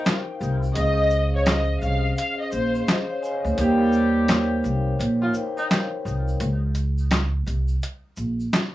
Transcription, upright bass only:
0.41 C2
0.76 C#2
1.82 C2
2.52 A#1
3.44 D2
3.58 D#2
4.64 C2
4.99 A#1
6.05 C2
6.40 C#2
7.46 C2
8.17 A#1

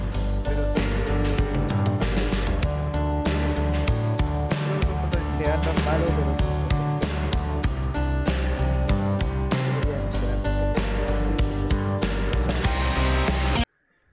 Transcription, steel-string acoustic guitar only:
Already playing: G2
0.12 G2
0.45 D4
0.75 A#3
1.06 D3
1.38 G3
1.69 D3
2.00 A#3
2.32 D3
2.63 D3
2.94 D4
3.26 A3
3.56 D3
3.87 F#3
4.18 D3
4.49 A3
4.81 D3
5.11 D3
5.44 D4
5.74 A3
6.06 D3
6.39 F#3
6.70 D3
7.01 A3
7.32 D3
7.63 C3
7.94 D4
8.25 C4
8.56 C3
8.88 G3
9.19 C3
9.51 C4
9.81 G2
10.13 G2
10.44 D4
10.75 A#3
11.08 D3
11.39 G3
11.70 D3
12.01 A#3
12.32 D3

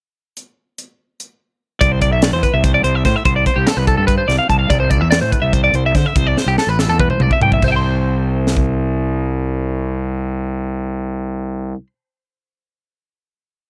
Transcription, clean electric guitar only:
1.81 D5
1.92 C5
2.02 D5
2.13 E5
2.23 D5
2.33 C5
2.43 B4
2.54 E5
2.64 C5
2.74 D5
2.84 C5
2.95 E5
3.05 C5
3.16 E5
3.25 C5
3.36 D5
3.47 C5
3.56 G4
3.67 A4
3.77 B4
3.88 A4
3.97 A4
4.07 B4
4.18 C5
4.28 D5
4.38 F5
4.50 A5
4.59 F5
4.70 D5
4.80 C5
4.90 D5
5.01 E5
5.11 D5
5.21 C5
5.32 B4
5.42 E5
5.53 C5
5.64 D5
5.75 C5
5.86 E5
5.95 C5
6.06 E5
6.17 C5
6.27 D5
6.38 C5
6.48 G4
6.58 A4
6.69 B4
6.79 A4
6.89 A4
7.00 B4
7.10 C5
7.22 D5
7.33 E5
7.43 G5
7.54 E5
7.64 C5 E5
7.72 G5
7.76 C6

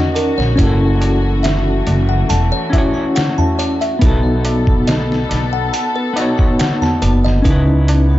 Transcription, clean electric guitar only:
Already playing: C#4 D#4 F#4 D#5
0.56 C#4 E4
0.61 F#4 A4
2.70 C#4 E4
2.75 F#4 C#5
3.99 B3 D#4
4.05 F#4 A4
6.13 B3 D#4
6.19 F#4 C#5
7.42 C#4 D#4
7.47 E4 B4

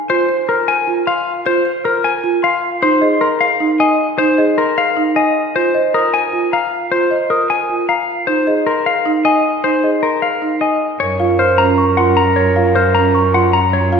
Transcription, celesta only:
0.49 F6
1.07 C6
1.85 F6
2.43 C6
3.01 D#5
3.21 C6
3.80 G#5
4.38 D#5
4.58 C6
5.16 G#5
5.74 D#5
5.94 D#6
6.53 A#5
7.11 D#5
7.30 D#6
7.89 A#5
8.47 D#5
8.67 C6
9.25 G#5
9.84 D#5
10.03 C6
10.61 G#5
11.20 F5
11.39 F6
11.78 C#6
11.97 C6
12.56 F5
12.76 F6
13.15 C#6
13.34 C6
13.92 F5

